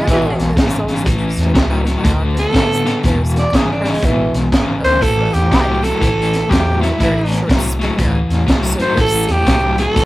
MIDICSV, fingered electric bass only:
0, 0, Header, 1, 2, 480
1, 0, Start_track
1, 0, Tempo, 493827
1, 1031, Time_signature, 4, 2, 24, 8
1, 9756, End_track
2, 0, Start_track
2, 0, Title_t, "Fingered electric bass"
2, 0, Program_c, 0, 33
2, 73, Note_on_c, 0, 33, 89
2, 311, Note_off_c, 0, 33, 0
2, 370, Note_on_c, 0, 35, 78
2, 509, Note_off_c, 0, 35, 0
2, 554, Note_on_c, 0, 32, 87
2, 791, Note_off_c, 0, 32, 0
2, 840, Note_on_c, 0, 32, 79
2, 983, Note_off_c, 0, 32, 0
2, 1029, Note_on_c, 0, 33, 93
2, 1268, Note_off_c, 0, 33, 0
2, 1326, Note_on_c, 0, 40, 81
2, 1466, Note_off_c, 0, 40, 0
2, 1510, Note_on_c, 0, 37, 87
2, 1885, Note_off_c, 0, 37, 0
2, 1990, Note_on_c, 0, 38, 96
2, 2365, Note_off_c, 0, 38, 0
2, 2473, Note_on_c, 0, 45, 93
2, 2847, Note_off_c, 0, 45, 0
2, 2956, Note_on_c, 0, 28, 95
2, 3329, Note_off_c, 0, 28, 0
2, 3431, Note_on_c, 0, 32, 98
2, 3806, Note_off_c, 0, 32, 0
2, 3908, Note_on_c, 0, 33, 93
2, 4147, Note_off_c, 0, 33, 0
2, 4209, Note_on_c, 0, 35, 79
2, 4348, Note_off_c, 0, 35, 0
2, 4698, Note_on_c, 0, 38, 83
2, 4876, Note_on_c, 0, 33, 90
2, 4891, Note_off_c, 0, 38, 0
2, 5112, Note_off_c, 0, 33, 0
2, 5186, Note_on_c, 0, 40, 74
2, 5319, Note_off_c, 0, 40, 0
2, 5362, Note_on_c, 0, 36, 85
2, 5733, Note_off_c, 0, 36, 0
2, 5843, Note_on_c, 0, 33, 88
2, 6214, Note_off_c, 0, 33, 0
2, 6325, Note_on_c, 0, 40, 88
2, 6696, Note_off_c, 0, 40, 0
2, 6807, Note_on_c, 0, 33, 89
2, 7177, Note_off_c, 0, 33, 0
2, 7285, Note_on_c, 0, 36, 88
2, 7656, Note_off_c, 0, 36, 0
2, 7758, Note_on_c, 0, 38, 85
2, 7995, Note_off_c, 0, 38, 0
2, 8058, Note_on_c, 0, 40, 73
2, 8195, Note_off_c, 0, 40, 0
2, 8241, Note_on_c, 0, 36, 92
2, 8477, Note_off_c, 0, 36, 0
2, 8543, Note_on_c, 0, 31, 83
2, 8679, Note_off_c, 0, 31, 0
2, 8720, Note_on_c, 0, 33, 90
2, 8956, Note_off_c, 0, 33, 0
2, 9029, Note_on_c, 0, 40, 82
2, 9163, Note_off_c, 0, 40, 0
2, 9203, Note_on_c, 0, 36, 92
2, 9576, Note_off_c, 0, 36, 0
2, 9684, Note_on_c, 0, 33, 89
2, 9756, Note_off_c, 0, 33, 0
2, 9756, End_track
0, 0, End_of_file